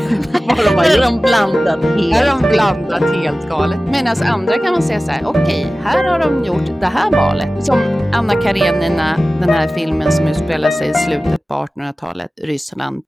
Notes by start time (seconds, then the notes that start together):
Already playing: D#2 D#3 F3 A#3 D#4 G4 A#4
0.49 D#2 A#3 D#4 G4
0.64 F2 D#3 F3 A#3 D#4 G4 D5
0.93 D2 F3 A#3 D#4 G4
1.24 C5
1.37 A#3 D#4 G4
1.52 F3 A#3 D#4 G4 A#4
1.81 D#2 D#3 F3 A#3 D#4 G4 A#4
1.95 A#3 D#4 G4
2.11 D#2
2.25 A#3 D#4 G4
2.39 D2 D3 F3 A#3 D4 G4
2.44 D5
2.69 D2
2.84 A#3 D4 G4
2.99 D3 F3 A#3 D4 G4 A#4
3.28 D2 F3 A#3 D4 G4
3.58 F2 G4
3.72 A#3 D4 G4
3.86 G2 F3 A#3 D4 G4
4.16 D3 F3 A#3 D4 G4
4.29 A#3 D4 G4
4.47 A#4
4.60 A#3 D4 G4
4.75 D#2 D#3 F3 A#3 D#4 G4
5.19 D#2 A#3 D#4 G4
5.34 F2 D#3 F3 A#3 D#4 G4 D5
5.49 A#3 D#4 G4
5.63 D2 F3 A#3 D#4 G4
5.94 C5
6.07 A#3 D#4 G4
6.23 F3 A#3 D#4 G4 A#4
6.51 D#2 D#3 F3 A#3 D#4 G4
6.66 A#3 D#4 G4
6.81 D#2
6.96 A#3 D#4 G4
7.11 G1 G2 D3 G3 A#3 D4 G4 D5
7.41 G1
7.55 G3 A#3 D4 G4
7.71 G2 D3 G3 A#3 D4 G4 C5
7.99 G1 G3 A#3 D4 G4
8.15 G3 A#3 D4 G4
8.28 A#1 A#4
8.44 G3 A#3 D4 G4
8.59 D2 G3 A#3 D4 G4 D5
8.88 G2 D3 G3 A#3 D4 G4
9.02 G3 A#3 D4 G4
9.16 D#2 D#3 F3 A#3 D#4 G4
9.48 D#5
9.90 D#2 A#3 D#4 G4
10.05 F2 D#3 F3 A#3 D#4 G4 D5
10.35 D2 F3 A#3 D#4 G4
10.51 A#3 D#4 G4
10.64 D#5
10.80 A#3 D#4 G4
10.95 F3 A#3 D#4 G4 F5
11.24 D#2 D#3 F3 A#3 D#4 G4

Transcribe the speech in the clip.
vad de har gjort. Här har de blandat helt. Här har de blandat helt galet. Medan andra kan man säga så här, okej, okay, här har de gjort det här valet, 1800-talet. Som Anna Karenina, den här filmen som utspelar sig i slutet på 1800-talet, Ryssland.